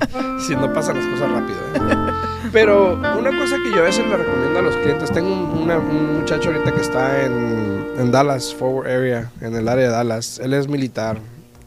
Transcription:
0.14 C4
0.52 A#1 F3 A3 C4 D4
0.95 F4
1.21 F3 A3 C4 D4
1.38 G4
1.78 F1 G3 A3 C4 D#4 A4
2.61 G3 A3 C4 D#4
2.88 F2
3.01 A#1 F3 A3 C4 D4
3.31 F4
3.73 A4
3.85 F3 A3 C4 D4 C5
4.15 A#4
4.25 F1 F3 A#3 C4 D4
4.55 C4
4.70 A#3
5.14 D4
5.49 A#2
5.55 F3
5.61 A#1 A#3 D4
5.65 C4 A#4
5.73 D4

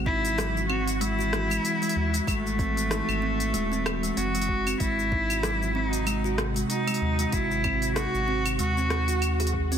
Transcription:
Already playing: G#1 E3 F#4
0.06 D#4 E4, kick
0.25 open hi-hat, shaker
0.38 F#3, cross-stick, open hi-hat, shaker
0.57 shaker
0.69 C4 F#4, claves
0.87 open hi-hat, shaker
0.95 F#4
1.01 G#3 E4, open hi-hat, shaker
1.19 F#4, shaker
1.33 cross-stick, open hi-hat
1.50 G#3, open hi-hat, claves, shaker
1.65 open hi-hat, shaker
1.82 G#3, open hi-hat, shaker
1.89 open hi-hat
1.96 D#2
2.14 G#3, open hi-hat, shaker
2.27 G#1 G#3 A3, kick, open hi-hat, claves, shaker
2.47 shaker
2.59 C4, kick, open hi-hat
2.77 open hi-hat, shaker
2.91 D#4, cross-stick, open hi-hat, shaker
3.08 G#1, claves, shaker
3.22 C4
3.40 open hi-hat, shaker
3.54 D#1 G#3, open hi-hat, shaker
3.72 C4, shaker
3.86 cross-stick, open hi-hat, claves
4.03 G#3, open hi-hat, shaker
4.17 F#1 C4 F#4, open hi-hat, shaker
4.35 G#3, open hi-hat, shaker
4.42 open hi-hat
4.49 kick
4.67 C4, open hi-hat, claves, shaker
4.79 G#1 C3 G#3 E4 F#4, kick, open hi-hat, shaker
4.99 shaker
5.12 D#4, kick
5.30 open hi-hat, claves, shaker
5.43 F#3, cross-stick, open hi-hat, shaker
5.62 shaker
5.75 C4 D#4
5.93 open hi-hat, shaker
6.07 G#3, open hi-hat, claves, shaker
6.24 F#4, shaker
6.38 cross-stick, open hi-hat
6.56 G#3, open hi-hat, shaker
6.70 D#4, open hi-hat, shaker
6.87 G#3, open hi-hat, claves, shaker
6.94 open hi-hat
7.01 D#2
7.19 G#3, open hi-hat, shaker
7.32 G#1 G#3 E4, kick, open hi-hat, shaker
7.51 shaker
7.64 C4, kick, open hi-hat, claves
7.82 open hi-hat, shaker
7.96 F#4, cross-stick, open hi-hat, shaker
8.14 G#1, shaker
8.28 C4
8.46 open hi-hat, claves, shaker
8.59 D#2 G#3 F#4, open hi-hat, shaker
8.77 C4, shaker
8.90 cross-stick, open hi-hat
9.08 F#4, open hi-hat, shaker
9.22 open hi-hat, claves, shaker
9.40 G#4, open hi-hat, shaker
9.47 open hi-hat
9.54 kick
9.72 C4, open hi-hat, shaker

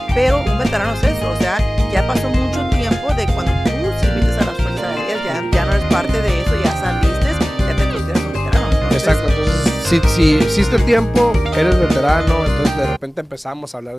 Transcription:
Already playing: D#3 G#3 C4 G#4 F5
0.08 F1 D#4 G4 G5, kick, closed hi-hat
0.27 F2 C3 D#3 G#3 C4 G#4 F5, kick, closed hi-hat
0.46 C2 D#3 G#3 C4 F4 G#4, kick, closed hi-hat
0.64 G#1 D#3 G#3 C4 D#4 G4 G#4 C5, snare, closed hi-hat
0.84 G#1 F4 G#4, closed hi-hat
1.02 G#1 G#3 A#3 D#4 G4 G#4, kick, closed hi-hat
1.07 D#5
1.21 G#1 A#3 D#4 F4 G#4, closed hi-hat
1.40 D#4 A#4 D#5, snare, closed hi-hat
1.59 G#1 F4 G#4, kick, closed hi-hat
1.78 G#3 A#3 D#4 G#4 D#5, kick, closed hi-hat
1.96 A#1 A#3 D#4 G4 G#4 A#4, kick, closed hi-hat
2.14 G1 G#3 A#3 D#4 G#4 D#5, snare, closed hi-hat
2.33 F1 F2 C3 D#3 G#3 C4 G#4 C5, kick, closed hi-hat
2.53 C4 F4 F5, closed hi-hat
2.71 F1 D#3 G#3 C4 D#4 G4 G#4 F5, kick, closed hi-hat
2.91 F4 G#4, snare, closed hi-hat
3.09 F1 D#4 G4 G5, kick, closed hi-hat
3.27 F2 C3 D#3 G#3 C4 G#4 F5, kick, closed hi-hat
3.46 F1 D#3 G#3 C4 F4 G#4, kick, closed hi-hat
3.66 C2 D#3 G#3 C4 D#4 G4 G#4 D#5, snare, closed hi-hat
3.84 G#1 D#3 G#3 C4 F4 G#4, closed hi-hat
4.02 A#1 A#2 D3 F3 A#3 C4 D4 F4 G4 D5, kick, closed hi-hat
4.21 A#1 F3 A#3 C4 D4 F4, kick, closed hi-hat
4.40 F4 C5, snare, closed hi-hat
4.59 A#1 F3 A#3 C4 F4 G4 A#4, kick, closed hi-hat
4.77 A#2 D3 F3 A#3 C4 F4 D5
4.97 F3 A#3 C4 F4 G#4 C5
5.15 F3 A#3 C4 F4 A#4
5.34 F3 A#3 C4 F4 G4 A#4
5.53 C2 C3 D#3 C4 D4 D#4 G4 D#5 D#6, kick, crash, tambourine
5.71 C4 D4 G4, kick, closed hi-hat, tambourine
5.82 D#2 D4 F4
5.90 C3 D#3 C4 D4 D#4 G4 D#5 D#6, snare, closed hi-hat, tambourine
6.09 C2 C4 D4 F4 G4, kick, closed hi-hat, tambourine
6.27 D#3 C4 D4 D#4 G4 D5 D6, kick, closed hi-hat
6.46 D#2 D4 F4, kick, closed hi-hat, tambourine
6.65 C3 D#3 C4 D4 D#4 G4 G5 G6, snare, closed hi-hat, tambourine
6.84 A#1 C4 D4 F4 G4, closed hi-hat, tambourine
7.03 C2 C3 D#3 C4 D4 D#4 G4 D#5 D#6, kick, closed hi-hat, tambourine
7.21 C4 D4 G4 D5 D6, kick, closed hi-hat, tambourine
7.31 D#2 D4 F4
7.40 C3 D#3 C4 D4 D#4 G4, snare, closed hi-hat, tambourine
7.59 C2 C4 D4 F4 G4, kick, closed hi-hat, tambourine
7.77 D#3 C4 D4 D#4 G4, kick, snare, closed hi-hat, tambourine
7.96 D#2, closed hi-hat, tambourine
8.14 C3 D#3 C4 D4 D#4 G4, snare, closed hi-hat, tambourine
8.33 G1 C4 D4 G4 G#4 C5, closed hi-hat, tambourine
8.52 G#1 G#3 C4 D#4 G#4 A#4 D#5, kick, closed hi-hat, tambourine
8.57 D#6
8.71 C4 D#4 A#4, kick, closed hi-hat, tambourine
8.81 C2 D4 F4
8.90 G#3 C4 D#4 G4 A#4 D#5, snare, closed hi-hat, tambourine
8.94 D#6
9.09 G#1 C4 D4 D#4 F4 A#4, kick, closed hi-hat, tambourine
9.28 G#3 C4 D#4 G4 A#4 D5 D6, kick, closed hi-hat, tambourine
9.47 C2 D4 F4, kick, closed hi-hat, tambourine
9.66 G#3 C4 D#4 G4 A#4, snare, closed hi-hat, tambourine
9.84 G1 C4 D4 D#4 F4 A#4 C5 C6, closed hi-hat, tambourine
10.03 G#1 G#3 C4 D#4 G4 A#4 A#5, kick, closed hi-hat, tambourine
10.21 C4 D#4 A#4, kick, closed hi-hat
10.31 C2 D4 F4
10.40 G#1 G#3 C4 D#4 G4 A#4, snare, closed hi-hat, tambourine
10.59 C2 C4 D4 D#4 F4 A#4, kick, closed hi-hat, tambourine
10.78 G#3 C4 D#4 G#4 A#4, kick, snare, closed hi-hat
10.96 A#1, closed hi-hat, tambourine
11.15 G#3 C4 D#4 G#4 A#4, snare, closed hi-hat, tambourine
11.34 D#2 D4 G4 A#4 D5, kick, open hi-hat, tambourine
11.46 F5 F6
11.52 D#3 D4 D#4 G4 A#4 D#5 D#6, closed hi-hat, tambourine
11.72 D4 G4 A#4, kick, closed hi-hat, tambourine
11.81 D2 D4 F4
11.90 D#3 D4 D#4 G4 A#4 D#5 D#6, snare, closed hi-hat, tambourine
12.08 D#2 D4 F4 G4 A#4, kick, closed hi-hat, tambourine
12.21 D#5 D#6
12.27 D#3 D4 D#4 G4 A#4 D5 D6, kick, snare, closed hi-hat
12.46 C2 D4 F4, kick, closed hi-hat, tambourine
12.65 D#3 D4 D#4 G4 A#4 G5 G6, snare, closed hi-hat, tambourine
12.83 D2 D4 F4 G4 A#4, closed hi-hat, tambourine

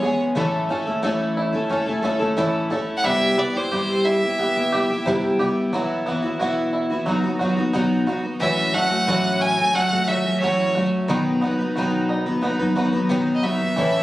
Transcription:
Already playing: G#3 B3 C#4 C#5
0.02 G#3 B3 C#4 G#4
0.35 A2 E3 A3 C#4 E4 A4
0.69 A3 C#4 E4 A4
0.86 A3 C#4 E4 A4
1.03 A2 E3 A3 C#4 E4 A4
1.37 E4
1.53 A3 C#4 E4 A4
1.69 A3 C#4 E4 A4
1.86 A3 C#4 E4 A4
2.02 A3 C#4 E4 A4
2.19 A3 C#4 E4 A4
2.37 A2 E3 A3 C#4 E4 A4
2.70 A3 C#4 E4 A4
2.97 F#5
3.04 C3 G3 B3 E4 G4 E5
3.37 G3 B3 E4 G4 D5
3.55 B3 E4 G4 C5
3.71 C3 G3 E4 G4
4.05 E4 E5
4.22 B3 E4 G4
4.38 G3 B3 E4 G4
4.55 B3 E4 G4
4.72 G3 B3 E4 G4
4.90 B3 E4 G4
5.06 C3 G3 B3 E4 G4
5.39 G3 B3 E4 G4
5.73 B2 E3 F#3 B3 E4 F#4
6.06 E3 B3 E4 F#4
6.22 B3 E4 F#4
6.39 B2 E3 B3 E4 F#4
6.73 E4
6.90 B3 E4 F#4
7.06 F#3 B3 D#4 F#4
7.24 B3 D#4 F#4
7.39 F#3 B3 D#4 F#4
7.43 F#4
7.57 B3 D#4 F#4
7.73 B2 F#3 B3 D#4 F#4
8.07 F#3 B3 D#4 F#4
8.23 B3 D#4 F#4
8.40 A2 E3 F#3 A3 C#4 F#4 E5
8.73 F#3 A3 C#4 F#4 F#5
8.89 F#3 A3 C#4 F#4
9.07 A2 E3 F#3 A3 C#4 F#4
9.40 C#4 G#5
9.57 F#3 A3 C#4 F#4
9.73 F#3 A3 C#4 F#4 F#5
9.90 F#3 A3 C#4 F#4
10.08 F#3 A3 C#4 F#4 E5
10.25 F#3 A3 C#4 F#4
10.40 A2 E3 F#3 A3 C#4 F#4 C#5
10.75 F#3 A3 C#4 F#4
11.08 B2 D#3 F#3 B3 D#4 B4
11.41 F#3 B3 D#4 B4
11.59 F#3 B3 D#4 B4
11.76 B2 D#3 F#3 B3 D#4 F#4 B4
12.09 D#4
12.26 F#3 B3 D#4 B4
12.42 F#3 B3 D#4 B4
12.59 F#3 B3 D#4 B4
12.75 F#3 B3 D#4 F#4 B4
12.93 F#3 B3 D#4 B4
13.09 B2 D#3 F#3 B3 D#4 B4
13.35 D#5
13.43 F#3 B3 D#4 F#4 B4 E5
13.59 F#3 B3 D#4 B4
13.76 A2 E3 A3 C#4 E4 A4

